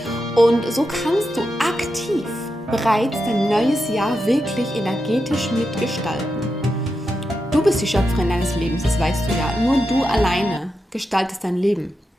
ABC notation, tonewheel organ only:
X:1
M:6/8
L:1/8
Q:3/8=46
K:Cm
V:1 name="Tonewheel organ" clef=bass
[E,F,B,FB]6 | [C,G,EG]6- | [C,G,EG]6 | [B,,D,F,B,F]6 |]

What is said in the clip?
Und so kannst du aktiv bereits dein neues Jahr wirklich energetisch mitgestalten. Du bist die Schöpferin deines Lebens, das weißt du ja. Nur du alleine gestaltest dein Leben.